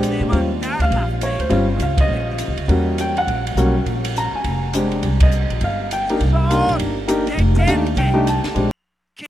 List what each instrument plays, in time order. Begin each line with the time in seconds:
Already playing: upright bass A#1, grand piano G#3 C4 D4 G4
0.03 hi-hat pedal, ride
0.20 upright bass A#2
0.32 upright bass D#2, grand piano G3 C4 C#4 F4, kick, ride
0.62 hi-hat pedal, ride
0.79 upright bass D2, grand piano F5, ride
0.91 upright bass A#1, kick, ride
1.21 grand piano C#5, hi-hat pedal, ride
1.38 upright bass D2, grand piano C5, ride
1.49 upright bass G1, grand piano G3 C4 C#4 F4, kick, ride
1.78 upright bass C#2, grand piano F5, hi-hat pedal, ride
1.98 grand piano D#5, kick, ride
2.08 upright bass A#1
2.38 hi-hat pedal, ride
2.48 upright bass C2
2.57 upright bass C#2, ride
2.68 upright bass E2, grand piano G3 A#3 C#4 F#4, kick, ride
2.98 grand piano G5, hi-hat pedal, ride
3.17 grand piano F#5, ride
3.27 upright bass A#1, kick, ride
3.47 ride
3.55 upright bass B1, grand piano G3 A#3 C#4 F#4, hi-hat pedal
3.86 upright bass A#1, kick, ride
4.05 ride
4.16 grand piano A#5, hi-hat pedal
4.33 grand piano G#5, muted upright bass stroke
4.44 upright bass F1, kick, ride
4.73 grand piano G#3 C4 D4 G4, hi-hat pedal, ride
4.91 ride
5.02 upright bass C2, kick, ride
5.20 grand piano D#5, kick, ride
5.31 hi-hat pedal
5.50 upright bass A#1, ride
5.61 upright bass G1, grand piano F5, kick, ride
5.91 grand piano G5, hi-hat pedal, ride
6.09 grand piano A#3 D4 D#4 G4, ride
6.20 upright bass C2, kick, ride
6.50 grand piano A#3 D4 D#4 G4, hi-hat pedal, ride
6.67 upright bass B1, ride
6.79 upright bass G1, kick, ride
7.08 grand piano A#3 D4 D#4 G4, hi-hat pedal, ride
7.27 ride
7.37 upright bass F1, kick, ride
7.59 grand piano F5
7.67 upright bass D#2, grand piano A3 D4 D#4 G4, hi-hat pedal, ride
7.86 ride
7.96 upright bass C2, grand piano G5, kick, ride
8.14 grand piano A3 D4 D#4 G4
8.27 grand piano A5, hi-hat pedal, ride
8.44 muted upright bass stroke, snare, ride
8.55 upright bass A#1, grand piano G#3 C4 D4 G4, kick, ride